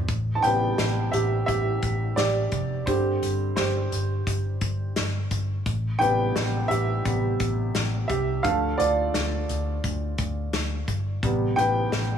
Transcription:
Already playing: upright piano D4 G4 C5
0.08 picked electric bass A1, kick, closed hi-hat
0.35 upright piano A5
0.42 picked electric bass A1, upright piano C3 G3 B3 B4 G5, closed hi-hat
0.78 picked electric bass A1, snare, closed hi-hat
1.12 picked electric bass A1, upright piano G4 E5, closed hi-hat
1.46 picked electric bass A1, upright piano G4 E5, kick, closed hi-hat
1.82 picked electric bass A1, kick, closed hi-hat
2.16 picked electric bass A1, upright piano G4 D5, snare, closed hi-hat
2.52 picked electric bass F1, kick, closed hi-hat
2.86 picked electric bass G1, upright piano D3 G3 C4 G4 C5, kick, closed hi-hat
3.22 picked electric bass G1, closed hi-hat
3.56 picked electric bass G1, upright piano G4 C5, snare, closed hi-hat
3.92 picked electric bass G1, closed hi-hat
4.27 picked electric bass G1, kick, closed hi-hat
4.61 picked electric bass G1, kick, closed hi-hat
4.96 picked electric bass G1, snare, closed hi-hat
5.31 picked electric bass G1, kick, closed hi-hat
5.66 picked electric bass A1, kick, closed hi-hat
5.99 picked electric bass A1, upright piano C3 G3 B3 B4 G5, closed hi-hat
6.36 picked electric bass A1, snare, closed hi-hat
6.68 picked electric bass A1, upright piano G4 E5, closed hi-hat
7.04 picked electric bass A1, upright piano C3 G3 B3, kick, closed hi-hat
7.40 picked electric bass A1, kick, closed hi-hat
7.75 picked electric bass A1, snare, closed hi-hat
8.08 picked electric bass C2, upright piano G4 E5, kick, closed hi-hat
8.43 picked electric bass D2, upright piano D3 F3 A3 A4 F5, kick, closed hi-hat
8.78 picked electric bass D2, upright piano F4 D5, closed hi-hat
9.14 picked electric bass D2, snare, closed hi-hat
9.49 picked electric bass D2, closed hi-hat
9.84 picked electric bass D2, kick, closed hi-hat
10.18 picked electric bass D2, kick, closed hi-hat
10.53 picked electric bass D2, snare, closed hi-hat
10.88 picked electric bass G1, kick, closed hi-hat
11.23 picked electric bass A1, upright piano C3 G3 B3, kick, closed hi-hat
11.56 picked electric bass A1, upright piano B4 G5, closed hi-hat
11.92 picked electric bass A1, snare, closed hi-hat

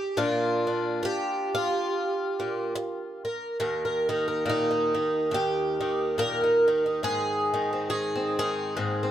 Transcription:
Already playing: twelve-string acoustic guitar G4 G#4
0.17 twelve-string acoustic guitar A#2 D4 F4
0.67 twelve-string acoustic guitar D4
1.03 twelve-string acoustic guitar G4, muted twelve-string acoustic guitar stroke
1.55 twelve-string acoustic guitar F4
2.40 twelve-string acoustic guitar A#2
2.75 muted twelve-string acoustic guitar stroke
3.25 twelve-string acoustic guitar A#4
3.60 twelve-string acoustic guitar D#2 A#4
3.85 twelve-string acoustic guitar A#4
4.09 twelve-string acoustic guitar D#3 A#4
4.28 twelve-string acoustic guitar A#4
4.46 twelve-string acoustic guitar A#2 D#4
4.71 twelve-string acoustic guitar D#3
4.94 twelve-string acoustic guitar D#3
5.31 twelve-string acoustic guitar D#2 G4
5.81 twelve-string acoustic guitar D#3
6.18 twelve-string acoustic guitar A#2 A#4
6.44 twelve-string acoustic guitar D#4
6.68 twelve-string acoustic guitar D#3
6.86 twelve-string acoustic guitar D#4
7.03 twelve-string acoustic guitar G#2 G#4
7.54 twelve-string acoustic guitar D#3
7.73 twelve-string acoustic guitar C4
7.90 twelve-string acoustic guitar D#3 G#4
8.15 twelve-string acoustic guitar C4
8.39 twelve-string acoustic guitar D#3 G#4
8.77 twelve-string acoustic guitar G#2 C4
9.03 twelve-string acoustic guitar C4

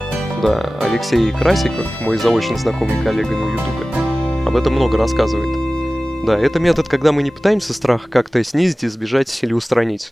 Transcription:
Already playing: upright bass G1, steel-string acoustic guitar G2, five-string banjo G3 B3 G4, fiddle A5
0.11 steel-string acoustic guitar D3 G3 B3 G4, mandolin B3 G4 D5 G5, five-string banjo D4, fiddle G5
0.30 five-string banjo G3
0.46 upright bass D2, steel-string acoustic guitar D3, five-string banjo B3
0.65 five-string banjo D4
0.81 steel-string acoustic guitar D3 G3 B3 G4, mandolin B3 G4 D5 G5, five-string banjo B3, fiddle A4
1.00 five-string banjo G3, fiddle G4
1.15 upright bass C2, steel-string acoustic guitar C3, five-string banjo C4, fiddle G4
1.34 five-string banjo E4, fiddle E5
1.50 steel-string acoustic guitar E3 G3 C4 E4, five-string banjo G3, mandolin C4 E4 C5 G5, fiddle D5
1.69 five-string banjo C4, fiddle E5
1.85 upright bass G1, steel-string acoustic guitar G2, five-string banjo E4
2.04 five-string banjo C4
2.19 steel-string acoustic guitar E3 G3 C4 E4, mandolin C4 E4 C5 G5, five-string banjo E4, fiddle D5
2.39 five-string banjo G4, fiddle C5
2.54 upright bass C2, steel-string acoustic guitar C3, five-string banjo C4, fiddle A4
2.74 five-string banjo E4
2.89 steel-string acoustic guitar E3 A3 C4 E4, five-string banjo A3, mandolin C4 E4 C5 A5
3.08 five-string banjo C4, fiddle A4
3.23 upright bass C2, steel-string acoustic guitar C3, five-string banjo C4, fiddle C5
3.42 five-string banjo G3
3.57 steel-string acoustic guitar E3 G3 C4 E4, mandolin C4 E4 C5 G5, five-string banjo E4
3.77 five-string banjo G4
3.92 upright bass C2, steel-string acoustic guitar C3 E3 G3 C4 E4, five-string banjo G3 C4, mandolin C4 E4 C5 G5, fiddle C5
3.97 five-string banjo E4 G4

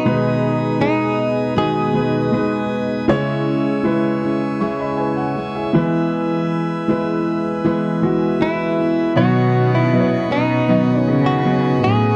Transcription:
Already playing: clean electric guitar D#4, pipe organ B4
0.04 steel-string acoustic guitar B2 D#3 G#3 B3 D#4 G#4, grand piano B2 G#3 D#4 B4, pipe organ D#5 G#5 D#6
0.80 steel-string acoustic guitar G#3 B3 D#4 G#4, grand piano G#3 D#4 G#4, clean electric guitar D#4
1.56 steel-string acoustic guitar B2 D#3 G#3 B3 D#4 G#4, grand piano G#3 D#4 F#4, clean electric guitar G#4
1.94 grand piano G#3 D#4 B4
2.32 grand piano G#3 D#4 B4, steel-string acoustic guitar G#3 B3 D#4 G#4
3.08 grand piano C#3 G#3 E4 C#5, steel-string acoustic guitar C#3 G#3 C#4 E4 G#4, pipe organ C#5 E5 E6
3.83 grand piano G#3 E4 B4, steel-string acoustic guitar G#3 C#4 E4 G#4
4.23 steel-string acoustic guitar C#4 E4 G#4
4.60 steel-string acoustic guitar C#3 G#3 C#4 E4 G#4, grand piano E5 C#6
4.79 grand piano D#5 B5
4.97 grand piano B4 G#5
5.16 grand piano F#5
5.37 steel-string acoustic guitar G#3 C#4 E4 G#4
5.55 grand piano G#4 E5
5.73 grand piano E3 G#3 E4 B4, steel-string acoustic guitar E3 G#3 B3 E4 G#4, pipe organ B4 E5
6.88 grand piano G#3 E4 B4, steel-string acoustic guitar G#3 B3 E4 G#4
7.64 steel-string acoustic guitar E3 G#3 B3 E4 G#4, grand piano G#3 E4 B4
8.02 grand piano G#3 E4 F#4
8.40 grand piano G#3 E4 B4, steel-string acoustic guitar G#3 B3 E4 G#4, clean electric guitar E4
8.79 steel-string acoustic guitar B3 E4 G#4
9.15 grand piano B2 B3 D#4 C#5, steel-string acoustic guitar B2 D#3 F#3 C#4 D#4 B4, cello section B2, clean electric guitar F#4, pipe organ D#5 F#5 C#6
9.75 clean electric guitar E4
9.92 steel-string acoustic guitar F#3 C#4 B4, grand piano B3 B4 D#5
10.00 grand piano C#5
10.30 cello section B2, steel-string acoustic guitar F#3 C#4 D#4 B4, clean electric guitar D#4
10.68 steel-string acoustic guitar B2 D#3 F#3 C#4 D#4 B4, grand piano B3 D#4 D#5
11.01 clean electric guitar C#4
11.06 cello section C#3, grand piano B3 D#4 G#4
11.26 clean electric guitar F#4
11.44 steel-string acoustic guitar F#3 C#4 D#4 B4, grand piano B3 D#4 G#4
11.81 cello section A2, steel-string acoustic guitar F#3 C#4 D#4 B4, clean electric guitar G#4

